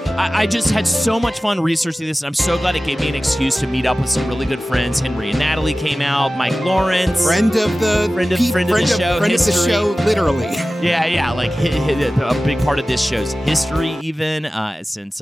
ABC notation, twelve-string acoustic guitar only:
X:1
M:4/4
L:1/16
Q:1/4=103
K:C
V:1 name="Twelve-string acoustic guitar"
[D,F,CDAc]2 [CDAc] [CDAc] [D,F,CDAc]2 [CDAc] [CDAc] z8 | [CEGA]2 [CEGA] [EGA] [CEGA]2 [CEGA] [EGA]3 [CEGA]2 [CEGA]2 [CEGA] [EGA] | [CEGA]2 [CEGA] [EGA] [CEGA]2 [CEGA] [EGA]3 [CEGA]2 [CEGA]2 [CEGA] [EGA] | [D,F,CFAc]2 [CFAc] [CFAc] [D,F,CFAc]2 [CFAc] [CFAc]3 [CFAc]2 [D,F,CFAc]2 [CFAc] [CFAc] |
[D,F,CFAc]2 [CFAc] [CFAc] [D,F,CFAc]2 [CFAc] [CFAc]3 [CFAc]2 [D,F,CFAc]2 [CFAc] [CFAc] | [CEGA]2 [CEGA] [EGA] [CEGA]2 [CEGA] [EGA]3 [CEGA]2 [CEGA]2 [CEGA] [EGA] |]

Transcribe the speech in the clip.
I, I just had so much fun researching this, and I'm so glad it gave me an excuse to meet up with some really good friends. Henry and Natalie came out. Mike Lawrence, Friend of the Friend of- pe- friend of the show, friend of the show, literally. yeah, yeah, like hi- hi- a big part of this show's history, even uh, since